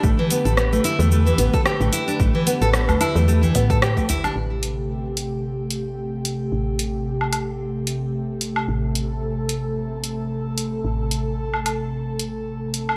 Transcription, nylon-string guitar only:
X:1
M:4/4
L:1/16
Q:"Swing 16ths" 1/4=111
K:Am
V:1 name="Nylon-string guitar"
A, E, B, A B, A, E A, A, E, B, A G A, E D | A, E, B, A B, A, E A, A, E, B, A G A, E D | z16 | z16 |
z16 | z16 |]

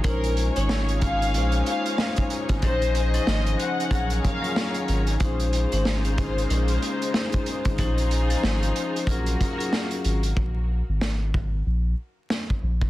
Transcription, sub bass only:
X:1
M:4/4
L:1/16
Q:"Swing 16ths" 1/4=93
K:Bbm
V:1 name="Sub bass" clef=bass
B,,,3 A,,,4- A,,, B,,,2 z4 z A,,, | B,,,4 A,,,2 z2 B,,,2 z4 A,,,2 | B,,,3 A,,,4- A,,, B,,,2 z4 z A,,, | B,,,4 A,,,2 z2 B,,,2 z4 A,,,2 |
[K:Abdor] B,,,3 A,,,4- A,,, B,,,2 z4 B,,,2 |]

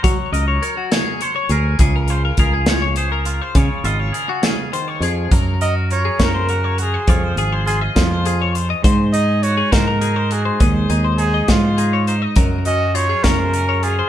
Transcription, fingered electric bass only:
X:1
M:6/8
L:1/16
Q:3/8=68
K:Db
V:1 name="Fingered electric bass" clef=bass
G, z D,,2 z6 =D,,2 | D,,4 D,,8 | D, z A,,,2 z6 F,,2 | G,,6 G,,6 |
F,,2 A,,,4 F,,6 | A,,6 A,,6 | E,,2 E,,4 A,,6 | G,,6 G,,6 |]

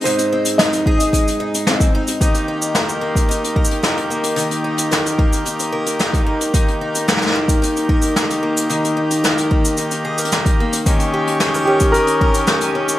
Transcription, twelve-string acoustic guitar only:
X:1
M:4/4
L:1/16
Q:1/4=111
K:Eb
V:1 name="Twelve-string acoustic guitar"
[A,,A,CEA]2 C2 E2 A2 A,2 E2 C2 E2 | E,2 E2 B2 B,2 E2 B2 E2 B,2 | E,2 E2 B2 B,2 E2 B2 E2 B,2 | E,2 E2 B2 B,2 E2 B2 E2 B,2 |
E,2 E2 B2 B,2 E2 A B E2 B,2 | E,2 G2 A B _D2 G2 B2 G2 D2 |]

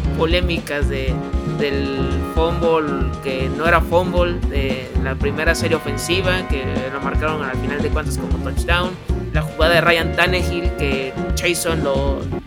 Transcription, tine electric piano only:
X:1
M:4/4
L:1/16
Q:1/4=116
K:Ebdor
V:1 name="Tine electric piano"
E, z [DF] z E, z [G,A,DF] [DF] E, z [G,A,DF] [DF] z [G,A,DF] E, [G,A,DF] | E, z [DF] z E, z [G,A,DF] [DF] E, z [G,A,DF] [DF] z [G,A,DF] E, [G,A,DF] | [A,,E,] z [CG] z [A,,E,] z [B,CG] [CG] [A,,E,] z [B,CG] [CG] z [B,CG] [A,,E,] [B,CG] | [A,,E,] z [CG] z [A,,E,] z [B,CG] [CG] [A,,E,] z [B,CG] [CG] [CG] [A,,E,] [CG] z |
E, z [FG] z E, z [A,DFG] [FG] E, z [A,DFG] [FG] z [A,DFG] E, [A,DFG] | E, z [FG] z E, z [A,DFG] [FG] E, z [A,DFG] [FG] z [A,DFG] E, [A,DFG] |]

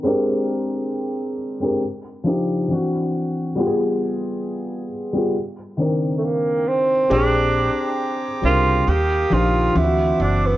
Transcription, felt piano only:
X:1
M:4/4
L:1/16
Q:"Swing 16ths" 1/4=68
K:Bbmix
V:1 name="Felt piano"
[A,CDGB]6 z [A,CDGB] z2 [F,DEG]2 [=E,CD^F]3 z | [G,=B,FGA]6 z [G,B,FA] z2 [E,CD_B]4- [E,CDB] z | [CDGA]4- [CDGA] z [G,CDB]2 z2 [F,DEG]2 [=E,CDF^F]3 z |]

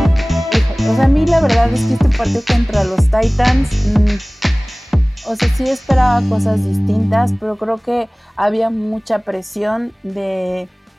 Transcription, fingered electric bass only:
X:1
M:4/4
L:1/16
Q:"Swing 16ths" 1/4=123
K:Ador
V:1 name="Fingered electric bass" clef=bass
E,, z E,, z3 A,,2 G,, G,, A,,, G,, z A,,2 z | G,, z G,, z3 D,, z3 G,,,2 D,, z G,,, z | z16 | G,,12 z4 |
z16 |]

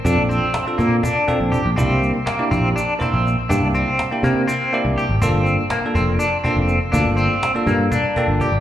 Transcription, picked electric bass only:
X:1
M:7/8
L:1/16
Q:1/4=122
K:Cmix
V:1 name="Picked electric bass" clef=bass
F,, B,,,2 z3 B,,2 z3 B,,, z B,,, | C,, C,,2 z3 B,,,2 z3 B,,,2 z | G,, C,,2 z3 C,2 z3 C,, z _A,,, | G,,, G,,,2 z3 F,,,2 z3 F,,,2 z |
D,, G,,,2 z3 G,,2 z3 G,,, z G,,, |]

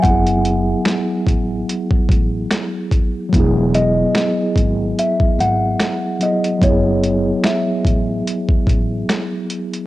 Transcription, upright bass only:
X:1
M:4/4
L:1/8
Q:"Swing 16ths" 1/4=73
K:F#dor
V:1 name="Upright bass" clef=bass
F,,,2 z A,,, z A,,, z2 | E,,,2 z G,,, z G,,, z2 | F,,,2 z A,,, z A,,, z2 |]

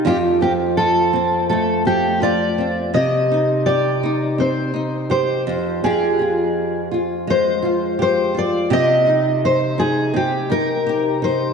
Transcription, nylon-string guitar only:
X:1
M:4/4
L:1/8
Q:1/4=83
K:Cm
V:1 name="Nylon-string guitar"
[F,,F] C F C =A, C F C | [C,G] E G E C E G F,, | [F,,G] F2 F A, F G F | [C,G] E2 E C E G E |]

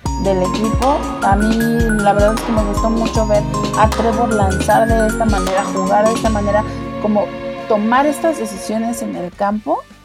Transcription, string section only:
X:1
M:4/4
L:1/8
Q:1/4=155
K:Bbm
V:1 name="String section"
[B,Fd]8 | [F,EA]8 | [A,Ec]8 | [G,DB]8 |
[B,Fd]8- | [B,Fd]8 |]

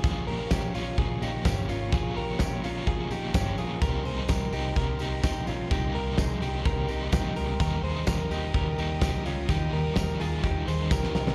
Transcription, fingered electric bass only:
X:1
M:4/4
L:1/8
Q:1/4=127
K:Bbdor
V:1 name="Fingered electric bass" clef=bass
B,,, B,,, B,,, B,,, B,,, B,,, G,,, A,,, | B,,, B,,, B,,, B,,, B,,, B,,, G,,, B,,, | C,, C,, C,, C,, C,, C,, B,,, B,,, | C,, C,, C,, C,, C,, C,, B,,, D,, |
E,, E,, z E,, E,, E,, C,, D,, | E,, E,, E,, E,, E,, E,, z C,, |]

